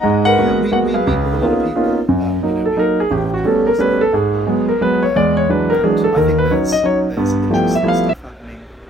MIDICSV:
0, 0, Header, 1, 2, 480
1, 0, Start_track
1, 0, Key_signature, 6, "major"
1, 0, Tempo, 339559
1, 55, Time_signature, 3, 2, 24, 8
1, 11500, End_track
2, 0, Start_track
2, 0, Title_t, "Grand piano"
2, 0, Program_c, 0, 0
2, 0, Note_on_c, 0, 75, 72
2, 0, Note_on_c, 0, 78, 72
2, 0, Note_on_c, 0, 82, 96
2, 49, Note_on_c, 0, 56, 63
2, 53, Note_on_c, 0, 44, 63
2, 335, Note_off_c, 0, 78, 0
2, 356, Note_on_c, 0, 78, 109
2, 372, Note_off_c, 0, 82, 0
2, 373, Note_on_c, 0, 71, 64
2, 380, Note_on_c, 0, 70, 75
2, 466, Note_off_c, 0, 56, 0
2, 468, Note_off_c, 0, 44, 0
2, 498, Note_off_c, 0, 75, 0
2, 540, Note_on_c, 0, 56, 54
2, 542, Note_on_c, 0, 59, 48
2, 543, Note_on_c, 0, 58, 51
2, 546, Note_on_c, 0, 66, 61
2, 804, Note_off_c, 0, 78, 0
2, 857, Note_off_c, 0, 56, 0
2, 858, Note_off_c, 0, 59, 0
2, 859, Note_off_c, 0, 58, 0
2, 860, Note_off_c, 0, 66, 0
2, 979, Note_off_c, 0, 71, 0
2, 982, Note_off_c, 0, 70, 0
2, 1012, Note_on_c, 0, 56, 52
2, 1014, Note_on_c, 0, 58, 49
2, 1018, Note_on_c, 0, 59, 48
2, 1019, Note_on_c, 0, 66, 63
2, 1028, Note_on_c, 0, 78, 88
2, 1098, Note_off_c, 0, 78, 0
2, 1331, Note_on_c, 0, 77, 75
2, 1334, Note_off_c, 0, 56, 0
2, 1335, Note_off_c, 0, 58, 0
2, 1336, Note_on_c, 0, 68, 61
2, 1337, Note_off_c, 0, 59, 0
2, 1337, Note_off_c, 0, 66, 0
2, 1348, Note_on_c, 0, 71, 55
2, 1514, Note_on_c, 0, 37, 66
2, 1920, Note_off_c, 0, 37, 0
2, 2000, Note_on_c, 0, 58, 50
2, 2002, Note_on_c, 0, 59, 52
2, 2006, Note_on_c, 0, 61, 48
2, 2012, Note_on_c, 0, 63, 46
2, 2013, Note_on_c, 0, 65, 57
2, 2308, Note_off_c, 0, 58, 0
2, 2309, Note_off_c, 0, 59, 0
2, 2311, Note_off_c, 0, 61, 0
2, 2314, Note_off_c, 0, 63, 0
2, 2315, Note_off_c, 0, 65, 0
2, 2481, Note_on_c, 0, 58, 54
2, 2483, Note_on_c, 0, 59, 48
2, 2487, Note_on_c, 0, 65, 60
2, 2490, Note_on_c, 0, 61, 49
2, 2493, Note_on_c, 0, 63, 48
2, 2709, Note_off_c, 0, 77, 0
2, 2712, Note_off_c, 0, 68, 0
2, 2718, Note_off_c, 0, 71, 0
2, 2789, Note_off_c, 0, 58, 0
2, 2790, Note_off_c, 0, 59, 0
2, 2792, Note_off_c, 0, 65, 0
2, 2793, Note_off_c, 0, 61, 0
2, 2795, Note_off_c, 0, 63, 0
2, 2948, Note_on_c, 0, 42, 62
2, 3357, Note_off_c, 0, 42, 0
2, 3431, Note_on_c, 0, 54, 49
2, 3433, Note_on_c, 0, 58, 44
2, 3435, Note_on_c, 0, 63, 56
2, 3744, Note_off_c, 0, 54, 0
2, 3745, Note_off_c, 0, 58, 0
2, 3746, Note_off_c, 0, 63, 0
2, 3753, Note_on_c, 0, 69, 72
2, 3904, Note_on_c, 0, 58, 48
2, 3905, Note_on_c, 0, 54, 49
2, 3911, Note_off_c, 0, 69, 0
2, 3916, Note_on_c, 0, 63, 60
2, 3950, Note_on_c, 0, 70, 83
2, 4218, Note_off_c, 0, 70, 0
2, 4221, Note_off_c, 0, 58, 0
2, 4222, Note_off_c, 0, 54, 0
2, 4227, Note_off_c, 0, 63, 0
2, 4242, Note_on_c, 0, 68, 74
2, 4392, Note_on_c, 0, 33, 63
2, 4395, Note_off_c, 0, 68, 0
2, 4415, Note_on_c, 0, 67, 61
2, 4690, Note_off_c, 0, 67, 0
2, 4717, Note_on_c, 0, 66, 76
2, 4800, Note_off_c, 0, 33, 0
2, 4868, Note_on_c, 0, 55, 53
2, 4873, Note_off_c, 0, 66, 0
2, 4876, Note_on_c, 0, 57, 49
2, 4880, Note_on_c, 0, 59, 48
2, 4882, Note_on_c, 0, 61, 56
2, 4905, Note_on_c, 0, 69, 69
2, 5175, Note_off_c, 0, 69, 0
2, 5183, Note_off_c, 0, 55, 0
2, 5184, Note_on_c, 0, 70, 75
2, 5187, Note_off_c, 0, 57, 0
2, 5189, Note_off_c, 0, 59, 0
2, 5190, Note_off_c, 0, 61, 0
2, 5346, Note_off_c, 0, 70, 0
2, 5347, Note_on_c, 0, 55, 51
2, 5351, Note_on_c, 0, 59, 49
2, 5356, Note_on_c, 0, 57, 47
2, 5356, Note_on_c, 0, 61, 60
2, 5380, Note_on_c, 0, 71, 87
2, 5652, Note_off_c, 0, 71, 0
2, 5662, Note_off_c, 0, 55, 0
2, 5665, Note_off_c, 0, 59, 0
2, 5667, Note_off_c, 0, 57, 0
2, 5667, Note_off_c, 0, 61, 0
2, 5671, Note_on_c, 0, 69, 88
2, 5830, Note_off_c, 0, 69, 0
2, 5838, Note_on_c, 0, 44, 60
2, 5857, Note_on_c, 0, 68, 69
2, 6242, Note_off_c, 0, 44, 0
2, 6311, Note_on_c, 0, 54, 50
2, 6316, Note_on_c, 0, 56, 52
2, 6329, Note_on_c, 0, 59, 60
2, 6566, Note_off_c, 0, 68, 0
2, 6624, Note_off_c, 0, 54, 0
2, 6624, Note_on_c, 0, 70, 73
2, 6627, Note_off_c, 0, 56, 0
2, 6633, Note_off_c, 0, 59, 0
2, 6786, Note_off_c, 0, 70, 0
2, 6800, Note_on_c, 0, 54, 58
2, 6801, Note_on_c, 0, 56, 50
2, 6805, Note_on_c, 0, 59, 59
2, 6815, Note_on_c, 0, 71, 81
2, 7090, Note_off_c, 0, 71, 0
2, 7105, Note_on_c, 0, 73, 82
2, 7108, Note_off_c, 0, 54, 0
2, 7109, Note_off_c, 0, 56, 0
2, 7111, Note_off_c, 0, 59, 0
2, 7266, Note_off_c, 0, 73, 0
2, 7293, Note_on_c, 0, 56, 64
2, 7294, Note_on_c, 0, 40, 60
2, 7301, Note_on_c, 0, 74, 85
2, 7572, Note_off_c, 0, 74, 0
2, 7590, Note_on_c, 0, 73, 88
2, 7690, Note_off_c, 0, 56, 0
2, 7691, Note_off_c, 0, 40, 0
2, 7749, Note_off_c, 0, 73, 0
2, 7761, Note_on_c, 0, 52, 50
2, 7765, Note_on_c, 0, 54, 50
2, 7767, Note_on_c, 0, 56, 50
2, 7767, Note_on_c, 0, 62, 56
2, 7780, Note_on_c, 0, 71, 75
2, 8052, Note_off_c, 0, 71, 0
2, 8055, Note_on_c, 0, 70, 78
2, 8069, Note_off_c, 0, 52, 0
2, 8070, Note_off_c, 0, 54, 0
2, 8071, Note_off_c, 0, 56, 0
2, 8071, Note_off_c, 0, 62, 0
2, 8220, Note_off_c, 0, 70, 0
2, 8248, Note_on_c, 0, 68, 69
2, 8250, Note_on_c, 0, 52, 55
2, 8252, Note_on_c, 0, 56, 47
2, 8252, Note_on_c, 0, 62, 54
2, 8253, Note_on_c, 0, 54, 45
2, 8525, Note_off_c, 0, 68, 0
2, 8536, Note_on_c, 0, 69, 85
2, 8552, Note_off_c, 0, 52, 0
2, 8553, Note_off_c, 0, 62, 0
2, 8554, Note_off_c, 0, 54, 0
2, 8554, Note_off_c, 0, 56, 0
2, 8701, Note_off_c, 0, 69, 0
2, 8710, Note_on_c, 0, 39, 59
2, 8713, Note_on_c, 0, 51, 58
2, 8720, Note_on_c, 0, 70, 72
2, 9001, Note_off_c, 0, 70, 0
2, 9025, Note_on_c, 0, 71, 85
2, 9117, Note_off_c, 0, 39, 0
2, 9118, Note_off_c, 0, 51, 0
2, 9185, Note_off_c, 0, 71, 0
2, 9188, Note_on_c, 0, 54, 53
2, 9204, Note_on_c, 0, 61, 49
2, 9206, Note_on_c, 0, 63, 54
2, 9209, Note_on_c, 0, 73, 74
2, 9485, Note_off_c, 0, 73, 0
2, 9501, Note_off_c, 0, 54, 0
2, 9504, Note_on_c, 0, 75, 94
2, 9508, Note_off_c, 0, 61, 0
2, 9510, Note_off_c, 0, 63, 0
2, 9660, Note_on_c, 0, 61, 50
2, 9661, Note_on_c, 0, 54, 50
2, 9664, Note_off_c, 0, 75, 0
2, 9672, Note_on_c, 0, 63, 59
2, 9690, Note_on_c, 0, 73, 86
2, 9860, Note_off_c, 0, 73, 0
2, 9976, Note_off_c, 0, 61, 0
2, 9977, Note_off_c, 0, 54, 0
2, 9982, Note_off_c, 0, 63, 0
2, 10133, Note_on_c, 0, 59, 66
2, 10139, Note_on_c, 0, 43, 61
2, 10546, Note_off_c, 0, 59, 0
2, 10549, Note_off_c, 0, 43, 0
2, 10601, Note_on_c, 0, 53, 53
2, 10603, Note_on_c, 0, 55, 49
2, 10609, Note_on_c, 0, 59, 50
2, 10610, Note_on_c, 0, 57, 51
2, 10614, Note_on_c, 0, 64, 58
2, 10655, Note_on_c, 0, 79, 86
2, 10925, Note_off_c, 0, 53, 0
2, 10926, Note_off_c, 0, 55, 0
2, 10927, Note_off_c, 0, 79, 0
2, 10929, Note_off_c, 0, 59, 0
2, 10930, Note_off_c, 0, 57, 0
2, 10932, Note_off_c, 0, 64, 0
2, 10958, Note_on_c, 0, 76, 82
2, 11068, Note_on_c, 0, 53, 57
2, 11070, Note_on_c, 0, 55, 47
2, 11072, Note_on_c, 0, 57, 48
2, 11077, Note_on_c, 0, 59, 49
2, 11082, Note_on_c, 0, 64, 63
2, 11110, Note_off_c, 0, 76, 0
2, 11145, Note_on_c, 0, 77, 94
2, 11399, Note_off_c, 0, 53, 0
2, 11400, Note_off_c, 0, 55, 0
2, 11400, Note_off_c, 0, 57, 0
2, 11403, Note_off_c, 0, 59, 0
2, 11405, Note_off_c, 0, 64, 0
2, 11411, Note_off_c, 0, 77, 0
2, 11437, Note_on_c, 0, 76, 88
2, 11500, Note_off_c, 0, 76, 0
2, 11500, End_track
0, 0, End_of_file